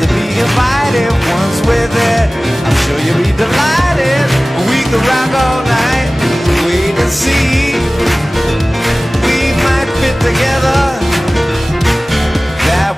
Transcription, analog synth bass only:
X:1
M:4/4
L:1/16
Q:1/4=112
K:Dm
V:1 name="Analog synth bass" clef=bass
G,,, z G,, G,,, G,,,2 G,,2 G,,, z G,,2 G,,,2 G,,2 | C,, z C, C,, C,,2 C,2 C,, z C,2 C,,2 C,2 | C,, z C, C,, C,,2 C,2 C,, z C, C,, C,,2 C, z | D,, z D,,, D,, D,,2 D,,,2 D,, z D,,,2 D,,2 D,,,2 |
D,, z D,,, D,, D,,2 D,,,2 D,, z D,,,2 D,,2 D,,,2 | D,, z D,,, D,, D,,2 D,,,2 D,, z D,,,2 D,,2 D,,,2 |]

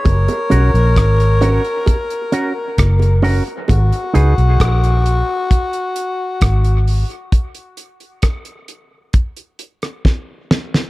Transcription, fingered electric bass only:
X:1
M:4/4
L:1/16
Q:1/4=66
K:G#m
V:1 name="Fingered electric bass" clef=bass
F,,, z B,,, A,,, G,,,3 z4 z F,,,3 z | G,,, z C,, B,,, A,,,3 z4 z G,,,3 z | z16 |]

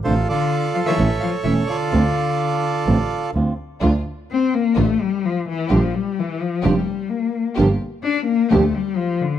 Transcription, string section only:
X:1
M:4/4
L:1/8
Q:1/4=128
K:Dm
V:1 name="String section"
z8 | z8 | [A,DF] z3 [A,DF] z3 | [B,DG] z3 [B,DG] z3 |
[B,FG] z3 [B,FG] z3 |]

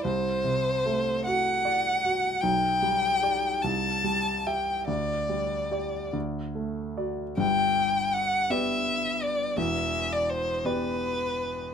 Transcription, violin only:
X:1
M:6/8
L:1/16
Q:3/8=51
K:G
V:1 name="Violin"
c6 f6 | g6 a4 g2 | d6 z6 | g4 f2 e4 d2 |
e3 d c2 B6 |]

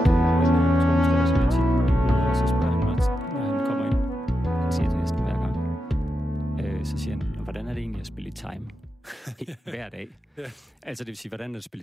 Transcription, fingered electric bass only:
X:1
M:4/4
L:1/16
Q:"Swing 16ths" 1/4=82
K:D
V:1 name="Fingered electric bass" clef=bass
E,,6- E,, B,,,6- B,,, E,, z | z6 z B,,, E,,4 B,,,2 E,, z | D,,6- D,, A,,,6- A,,, D,, z | z6 z A,,, D,,4 A,,,2 F,, A,,, |]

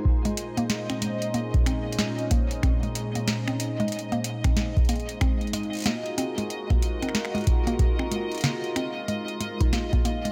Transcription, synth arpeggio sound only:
X:1
M:4/4
L:1/16
Q:"Swing 16ths" 1/4=93
K:Bbm
V:1 name="Synth arpeggio sound"
z A, z B, z C A, z B, z C z A, z B, z | C A, z B, z C z A, z B, z C A, z B, z | C z A, z B, z C A, z B, z C z A, z B, | z C A, z B, z C z A, z A, E B, B, B, A, |]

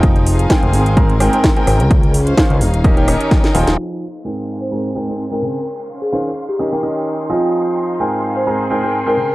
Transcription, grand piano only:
X:1
M:4/4
L:1/16
Q:"Swing 16ths" 1/4=128
K:Ab
V:1 name="Grand piano"
[F,EAcf]4 [A,,CABg]4 [A,,CABb] z [A,,CABg] [A,,CABg] z [A,,CABg] [D,CABg] z | z4 [E,DAcf] z3 [E,DGBe] [E,DGBg] [E,DGBe]4 [F,EAcf]2- | [F,EAcf]2 z2 [A,,CABg]4 [A,,CABb] z [A,,CABg] [A,,CABg] z [A,,CABg] [D,CABg] z | z4 [E,DAcf] z3 [E,DGBe] [E,DGBg] [E,DGBe]4 [F,CFAe]2- |
[F,CFAe]4 [A,,CABg]4 [A,,CABb] z [A,,CABg] [A,,CABg] z [A,,CABg] [D,CABg] z |]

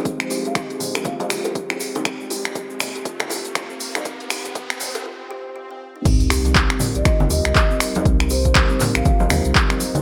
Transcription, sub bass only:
X:1
M:4/4
L:1/16
Q:"Swing 16ths" 1/4=120
K:Cm
V:1 name="Sub bass" clef=bass
z16 | z16 | z16 | C,,4- C,, z2 B,,, z G,,, E,, C,, z4 |
C,,4- C,, z2 B,,, z G,,, E,, C,, z4 |]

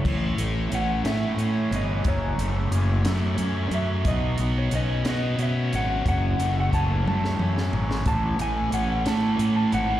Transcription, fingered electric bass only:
X:1
M:6/8
L:1/8
Q:3/8=60
K:Alyd
V:1 name="Fingered electric bass" clef=bass
A,,, A,,, A,,, A,, A,, =G,,, | F,,, F,,, F,,, F,, F,, F,, | B,,, B,,, B,,, B,, B,, G,,, | F,,, F,,, F,,, F,, F,, G,,, |
A,,, A,,, A,,, A,, A,, G,,, |]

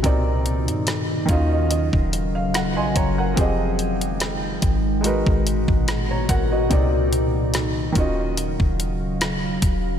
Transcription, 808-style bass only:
X:1
M:4/4
L:1/16
Q:"Swing 16ths" 1/4=72
K:Eb
V:1 name="808-style bass" clef=bass
C,,3 G,,3 E,,3 E,,,4 B,,, _G,,,2 | F,,,6 A,,,3 A,,,2 A,,,3 A,,,2 | C,,6 E,,,3 E,,,4- E,,, E,,,2 |]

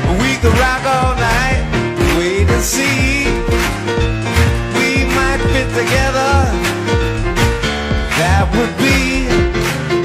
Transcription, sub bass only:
X:1
M:4/4
L:1/16
Q:"Swing 16ths" 1/4=122
K:Em
V:1 name="Sub bass" clef=bass
E,,, z2 E,, z6 E,,, D,,, z G,,, z2 | E,,, z2 E,, z6 E,,, D,,, z G,,, z2 | E,,, z2 E,, z6 E,,, D,,, z G,,, z2 | E,,, z2 E,, z6 E,,, D,,, z G,,, z2 |
E,,, z2 E,, z6 E,,, D,,, z G,,, z2 |]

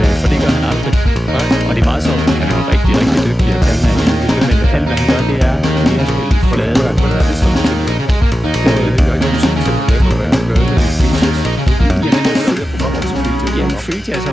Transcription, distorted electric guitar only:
X:1
M:4/4
L:1/16
Q:"Swing 16ths" 1/4=134
K:Ebm
V:1 name="Distorted electric guitar" clef=bass
A, z G, E,3 E D, A, B, z E4 z | z2 E,2 G, D,3 A, G, z4 G,2 | A, z G, E,3 E D, A, B, z E4 z | z2 E,2 G, D,3 A, G, z4 G,2 |
A, z G, E,3 E D, A, B, z E4 z | z2 E,2 G, D,3 A, G, z4 G,2 | A, z G, E,3 E D, A, B, z E4 z | z2 E,2 G, D,3 A, G, z4 G,2 |]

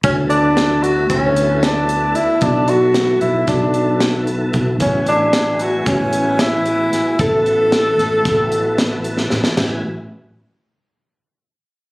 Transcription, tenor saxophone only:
X:1
M:9/8
L:1/8
Q:3/8=75
K:A
V:1 name="Tenor saxophone"
C D2 F C2 D2 E | D F2 E D3 z2 | C D2 F C2 E3 | A6- A z2 |
z8 z |]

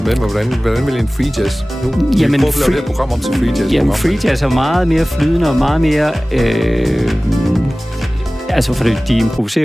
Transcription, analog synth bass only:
X:1
M:4/4
L:1/16
Q:"Swing 16ths" 1/4=128
K:Flyd
V:1 name="Analog synth bass" clef=bass
A,,,4- A,,, z F,,, z3 F,,, C,,3 z E,,, | z6 E,,, z3 D,, z4 A,,,- | A,,,4 z2 F,,, z3 F,,, C,,3 z E,,, | z6 E,,, z3 D,, A,,,4 F,, |
A,,,4- A,,, z F,,, z3 F,,, C,,3 z E,,, |]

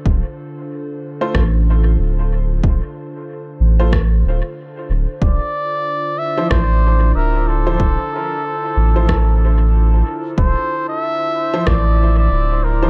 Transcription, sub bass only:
X:1
M:4/4
L:1/8
Q:"Swing 16ths" 1/4=93
K:Dm
V:1 name="Sub bass" clef=bass
D,,, z3 A,,,2 D,,,2 | D,,, z2 A,,,2 D,,, z D,,, | D,,, z3 A,,,2 D,,,2 | D,,, z2 A,,,4 z |
D,,, z3 A,,,2 D,,,2 |]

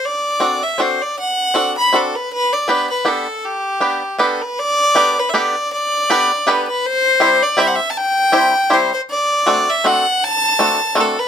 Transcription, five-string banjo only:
X:1
M:3/4
L:1/8
Q:"Swing" 1/4=159
K:G
V:1 name="Five-string banjo"
z2 [CDFA] z [CDFA] z | z2 [CDFA] z [CDFA] z | z2 [B,DGB] z [B,DGB] z | z2 [B,DGB] z [B,DGB] z |
z2 [B,DGAB] z [B,DGAB] z | z2 [B,DGAB] z [B,DGAB] z | z2 [G,CEGc] z [G,CEGc] z | z2 [G,CEGc] z [G,CEGc] z |
z2 [A,CDFA] z [A,CDFA] z | z2 [A,CDFA] z [A,CDFA] z |]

